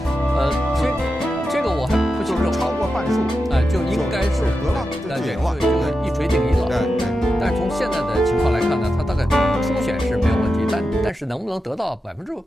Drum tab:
HH |xxxxxxxx|xxxxxxxx|xxxxxxxx|xxxxxxxx|
SD |--r--r--|r--r--r-|--r--r--|r--r--r-|
BD |o--oo--o|o---o---|o--oo--o|o--oo--o|

HH |xxxxxxxx|xxxxxxxx|
SD |--r--r--|r--r--r-|
BD |o--oo--o|o--oo--o|